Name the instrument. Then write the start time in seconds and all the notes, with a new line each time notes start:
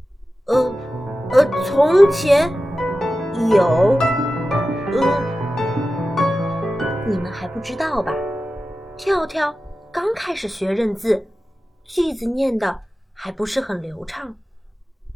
grand piano
0.53 D2 A4 A5
0.72 A2
0.92 B2
1.07 A2
1.23 F#3
1.30 B4 B5
1.39 G3
1.52 F#3 C#5 C#6
1.72 D4
1.88 F#3 D6
2.02 A1 C#5 C#6
2.21 E2
2.36 F#2
2.55 E2
2.72 E3
2.78 B4 B5
2.88 F#3
3.01 E3 A4 A5
3.19 E4
3.36 E3
3.51 B1 B4 B5
3.67 B2
3.83 C#3
4.00 B2 E5 E6
4.18 D3
4.36 E3
4.51 A#1 D5 D6
4.68 D3
4.86 G3 G4
5.02 A1 B4 B5
5.21 A2
5.41 B2
5.57 A2 A4 A5
5.77 D3
5.97 E3
6.17 A1 C#5 C#6
6.39 E3
6.62 A3 G4
6.80 D2 A2 F#6
8.06 F#4 A4 D5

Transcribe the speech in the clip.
呃，呃，从前有，呃，你们还不知道吧？跳跳刚开始学认字，句子念的还不是很流畅。